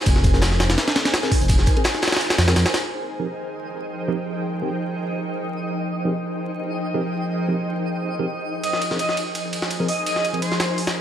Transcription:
0.06 F1, kick, closed hi-hat, ride
0.16 snare
0.24 kick, closed hi-hat, ride
0.34 C4 G#4 A#4, snare, closed hi-hat
0.42 snare, closed hi-hat, ride
0.51 snare, closed hi-hat
0.60 snare, closed hi-hat, ride
0.70 snare, ride
0.78 snare, closed hi-hat, ride
0.88 snare, ride
0.95 snare, closed hi-hat, ride
1.05 snare, ride
1.14 snare, closed hi-hat, ride
1.23 C4 G#4 A#4, snare, closed hi-hat
1.32 kick, closed hi-hat, open hi-hat
1.41 F1, closed hi-hat
1.48 kick, closed hi-hat, ride
1.59 F1, snare
1.66 kick, closed hi-hat, ride
1.77 C4 G#4 A#4, ride
1.84 snare, closed hi-hat, ride
1.94 snare, closed hi-hat
2.02 snare, closed hi-hat, ride
2.08 snare, ride
2.12 snare, closed hi-hat, ride
2.17 snare, ride
2.20 snare, closed hi-hat, ride
2.30 snare, closed hi-hat, ride
2.38 F2, snare, closed hi-hat, ride
2.48 C4 G#4 A#4, snare, ride
2.56 F2, snare, closed hi-hat, ride
2.66 snare, ride
2.74 snare, closed hi-hat, ride
2.92 F3 D#4 G#4 A#4 C5 D#5 G5
3.19 F3 C4 D#4 G4 G#4 A#4
4.08 F3 C4 D#4 G4 G#4 A#4
4.62 F3 C4 D#4 G4 G#4 A#4
5.77 F3 D#4 G#4 A#4 C5 G5
6.05 F3 C4 D#4 G4 G#4 A#4
6.94 F3 C4 D#4 G4 G#4 A#4
7.48 F3 C4 D#4 G4 G#4 A#4
8.19 F3 C4 D#4 G4 G#4 A#4
8.63 F3 D#4 G#4 A#4 C5 D#5 G#5, ride
8.73 snare
8.82 ride
8.91 F3 C4 G#4 A#4, snare
8.99 D#5, ride
9.09 snare
9.17 ride
9.35 ride
9.53 ride
9.62 snare
9.71 ride
9.80 F3 C4 G#4 A#4
9.88 D#5, open hi-hat
10.06 D#5, ride
10.16 snare
10.25 ride
10.33 F3 C4 G#4 A#4, ride
10.42 C5, ride
10.52 snare
10.60 snare, ride
10.78 open hi-hat
10.87 snare, ride

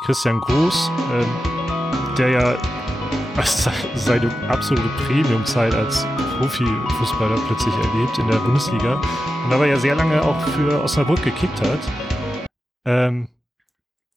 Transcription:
Already playing: F#4 A#5 D#6
0.26 C#6
0.48 E2 E3 G#3 B3 E4 G#4, kick, crash
0.52 C#4 F#4 B5
0.63 B4
0.74 E3 C#4 G#4, ride
0.98 F#4 C#5, snare, ride
1.19 E3 G#3 B3 E4 F#4 D#5, ride
1.35 C#5
1.44 E3 C#4 B4 C#6, kick, snare, ride
1.58 C#5
1.67 E4 F#4 D#6, kick, ride
1.90 C#2 B2 F#4 E6, snare, ride
1.95 B4
2.07 A#4
2.13 F#4, ride
2.19 B4
2.36 E3 C#4 F#4
2.40 G#4, kick, snare, ride
2.54 F#4
2.61 G#1 G#2 D#3 G#3 B3 C#4 F#4, kick, ride
2.66 B3 D#4
2.79 G#4
2.86 G#1 B3, kick, snare, ride
2.99 G#1 B4
3.10 G#1 C#4, snare, ride
3.25 G#4
3.34 B1 G#2 D#3 G#3 B3 D#4 F#4, kick, ride
3.48 C#5
3.59 G#1 B3, kick, ride
3.72 A#4
3.83 C#4 C#5, ride
3.94 F#1
4.06 F#1 D#3 F#4 D#5 F#6, snare, ride
4.20 B4
4.29 C#4, ride
4.42 G#2 C#5
4.52 G#2 B3 C#4 F#4 D#5 D#6, kick, ride
4.76 C#2 C#3 G#3 B3 C#4 E4 G#4 C#6, kick, ride
4.89 B4
4.99 C#3 B3 G#4, snare, ride
5.24 E4 C#5, snare, ride
5.46 C#3 E3 G#3 C#4 E4 F#4 D#5, ride
5.60 G#4 C#5
5.71 C#3 B3 B4 E6, kick, snare, ride
5.83 C#5
5.94 E4, kick, ride
6.17 B1 G#2 G#4 B4 D#6, snare, ride
6.31 A#4
6.42 C#4 B4, ride
6.54 E4
6.63 C#3 B3 E4 G#4 C#6, kick
6.68 ride
6.79 F#4
6.86 D#2 D#3 G#3 B3 C#4 D#4 B5, kick
6.90 F#4, ride
7.02 G#4
7.10 D#2 B3 C#6, kick, snare, ride
7.24 D#2 B4
7.35 D#2 C#4, snare, ride
7.50 G#4
7.60 B2 D#3 G#3 B3 D#4 F#4 B5, kick, ride
7.73 C#5
7.83 D#2 B3 B5, kick, ride
7.97 A#4
8.08 C#4 C#5, snare, ride
8.20 F#2
8.31 F#2 B2 D#5 D#6, snare, ride
8.45 B4
8.55 C#3, ride
8.67 F#3 C#5
8.79 D#3 D#5 C#6, kick, ride
9.02 E2 E3 G#3 B3 C#4 E4 F#4 G#4 B5, kick, crash
9.16 B4
9.26 E3 C#4 G#4, snare, ride
9.51 F#4 C#5, snare, ride
9.74 E3 G#3 B3 E4 F#4 D#5, ride
9.88 C#5
9.96 E3 B4 C#6, kick, ride
10.01 C#4
10.12 C#5
10.22 E4 F#4, kick, ride
10.43 C#2 B2 F#4 E6, snare, ride
10.48 B4
10.60 A#4
10.69 F#4 B4, snare, ride
10.93 E3 C#4 F#4 G#4, kick, ride
11.06 F#4
11.15 G#1 G#2 D#3 G#3 B3 C#4 D#4 F#4, kick, ride
11.29 G#4
11.40 G#1 B3, kick, snare, ride
11.52 G#1 B4
11.62 G#1 C#4, snare, ride
11.76 G#4
11.86 B1 G#2 D#3 G#3 B3 D#4 F#4, kick, ride
12.00 C#5
12.10 G#1 B3, kick, ride
12.23 A#4
12.34 C#4 C#5, ride

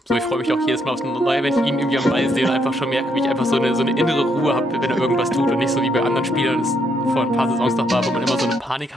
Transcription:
0.10 A#3 C#4 F4 A#4 C5
0.24 A#5
0.36 C5
0.46 D#4
1.20 F4
1.44 C#4
1.56 A#3 F4 A#4
2.05 A#3 C#4 F4 A#4
2.42 C4
3.15 C#4
3.39 A#3
3.51 A#3 F4 A#4
4.00 A#3 F4 A#4
4.37 D#4
5.10 F4
5.34 C#4
5.46 A#3 F4 A#4
5.95 A#3 F4 A#4
6.32 D#4
7.05 C4
7.29 A#3
7.66 A#3 F4 A#4
7.90 A#2 F#3 A#3 C#4 D#4 F#4 A#4 C#5, shekere
8.03 C#5, shekere
8.15 A#4
8.27 C#4 F4, shekere
8.36 F#4 A4, shekere
8.51 F#5, shekere

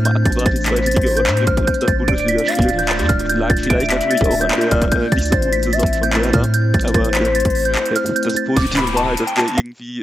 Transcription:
Already playing: A2 A3 C4 D4 C5
0.05 G6, closed hi-hat
0.25 A1 A6, kick, closed hi-hat
0.32 closed hi-hat
0.39 closed hi-hat
0.46 A1 C5 A6, kick, closed hi-hat
0.56 closed hi-hat
0.66 B6, clap, closed hi-hat
0.76 closed hi-hat
0.86 A6, closed hi-hat
0.91 closed hi-hat
0.96 A1, kick, closed hi-hat
1.02 closed hi-hat
1.06 open hi-hat
1.17 G6, closed hi-hat
1.27 A2, clap
1.37 closed hi-hat
1.47 A1 F6, kick, closed hi-hat
1.57 kick, closed hi-hat
1.67 G6, kick, closed hi-hat
1.74 closed hi-hat
1.81 closed hi-hat
1.88 A1 A6, kick, closed hi-hat
2.08 D1 A3 F4 D5 D7, kick, closed hi-hat
2.18 closed hi-hat
2.28 B6, closed hi-hat
2.38 closed hi-hat
2.48 F5 A6, closed hi-hat
2.55 D1, kick, closed hi-hat
2.62 closed hi-hat
2.69 closed hi-hat
2.78 G6, closed hi-hat
2.89 A6, clap
2.99 F2, closed hi-hat
3.09 D1 F6, kick, closed hi-hat
3.19 closed hi-hat
3.29 G6, closed hi-hat
3.50 D1 A6, kick, closed hi-hat
3.57 closed hi-hat
3.63 closed hi-hat
3.70 D1 E5 D7, kick, closed hi-hat
3.80 closed hi-hat
3.90 F1 B6, clap, closed hi-hat
4.01 closed hi-hat
4.11 A6, closed hi-hat
4.17 D1, kick, closed hi-hat
4.24 closed hi-hat
4.31 open hi-hat
4.41 G6, closed hi-hat
4.51 clap
4.61 closed hi-hat
4.71 D1 D5 F6, kick, closed hi-hat
4.82 kick, closed hi-hat
4.92 G6, kick, closed hi-hat
5.12 D2 A6, kick, closed hi-hat
5.19 closed hi-hat
5.25 closed hi-hat
5.32 A1 C4 E4 C5 A6, kick, closed hi-hat
5.42 closed hi-hat
5.53 B6, closed hi-hat
5.63 closed hi-hat
5.73 E5 A6, closed hi-hat
5.79 A1, kick, closed hi-hat
5.86 closed hi-hat
5.93 closed hi-hat
6.03 G6, closed hi-hat
6.13 A6, clap
6.23 closed hi-hat
6.33 A2 F6, kick, closed hi-hat
6.44 closed hi-hat
6.54 G6, closed hi-hat
6.74 A1 A6, kick, closed hi-hat
6.81 closed hi-hat
6.88 closed hi-hat
6.94 A1 C5 A6, kick, closed hi-hat
7.04 closed hi-hat
7.15 B6, clap, closed hi-hat
7.25 closed hi-hat
7.35 A6, closed hi-hat
7.40 closed hi-hat
7.45 A1, kick, closed hi-hat
7.50 closed hi-hat
7.55 open hi-hat
7.65 G6, closed hi-hat
7.75 clap
7.86 closed hi-hat
7.96 F6, closed hi-hat
8.06 closed hi-hat
8.16 G6, closed hi-hat
8.23 closed hi-hat
8.30 closed hi-hat
8.36 A6, closed hi-hat
8.57 D1 D6, kick, closed hi-hat, downlifter
8.67 closed hi-hat
8.77 B5, clap, closed hi-hat
8.87 closed hi-hat
8.96 A5, closed hi-hat
9.17 closed hi-hat
9.27 G5, closed hi-hat
9.37 A5, clap
9.48 closed hi-hat

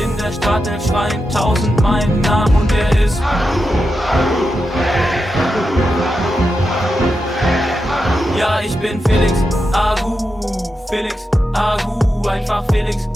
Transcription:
Already playing: F3 C4 G#4 G#5
0.03 F1 F2 F4 G#4
0.13 F2
0.20 F2 F4
0.25 F2 F4
0.35 F2
0.44 F1 F2 F4 C5, taiko
0.51 F2
0.58 F2
0.64 F2 F4 G#4
0.74 F2
0.81 F2 C5
0.85 F1 F2 F4, taiko
0.89 F2
0.97 F2
1.04 F2 F4 G#4
1.11 F2
1.19 F2
1.25 F1 F2 F4
1.34 F2
1.42 F2 C5
1.46 F2 F4, taiko
1.58 F2
1.65 F1 F2 G#4, taiko low-mid
1.70 F2 F4
1.81 F2 F4
1.87 F2 F4, taiko high
1.96 F2
2.04 F2 C5
2.08 F1 F2 F4, taiko mid
2.19 F2
2.27 F2 G#4, taiko low
2.31 F2 F4
2.41 F2
2.47 F1 F2 F3 C4 F4 G#4 C5 G#5, concert bass drum, taiko, crash
2.51 sub drop
2.70 F2 C4
2.91 F1 F2 G#3
3.10 F2 F4, taiko
3.31 F1 F2 C4, taiko low
3.52 F2 G#3, taiko low
3.71 F1 F2 F4, taiko
4.12 F1 F2 F3 C4 F4 G#4, taiko
4.54 F1 F2 G#3
4.75 F2 F4, taiko
4.95 F1 F2 C4
5.16 taiko low
5.35 F1 F2 F4
5.56 F2 C4, taiko low
5.76 F1 F2 F3 C4 F4 G#4 C5 G#5, taiko
5.97 F2 C4
6.18 F1 F2 G#3
6.38 F2 F4, taiko
6.58 F1 F2 C4, taiko low
6.79 F2 G#3, taiko low
7.00 F1 F2 F4, taiko
7.42 F1 F2 F3 C4 F4 G#4, taiko
7.84 F1 F2 G#3
8.05 F2 F4, taiko
8.26 F1 F2 C4
8.48 taiko low
8.68 F1 F2 F4
8.90 F2 C4, taiko low
9.11 F1 F2 F3 C4 F4 G#4 C5 G#5, concert bass drum, taiko low, crash, impact

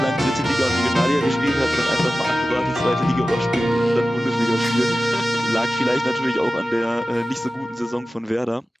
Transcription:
Already playing: D3 A#3 C4 D4 F4 G4
0.05 A#1
0.18 F4 A4, high conga, low conga, short guiro, claves
0.43 G1 D4 F4 A#4, muted steel-string acoustic guitar stroke, high conga, low conga, long guiro
0.69 F2 A#3 C4 F4, high conga
0.95 D3 A#3 C4 F4 C5, high conga, short guiro, claves
1.08 A#1
1.21 A#3 C4 F4 G4 A#4, high conga, short guiro
1.46 D#2 D#3 G3 D#4 F4, high conga, long guiro
1.73 G4, high conga, claves
1.86 D#2
1.99 high conga, short guiro
2.12 D#2
2.24 D#4, high conga, short guiro
2.50 C2, muted steel-string acoustic guitar stroke, high conga, long guiro, claves
2.75 A#1 G3 D#4 F4 G4, high conga
3.02 C2 D#3 G3 D#4 F4, high conga, short guiro
3.27 A#1 G3 D#4 F4 A#4, high conga, short guiro
3.53 A#1 A#2 D3 A#3 C4 F4 A#4, low conga, long guiro, claves

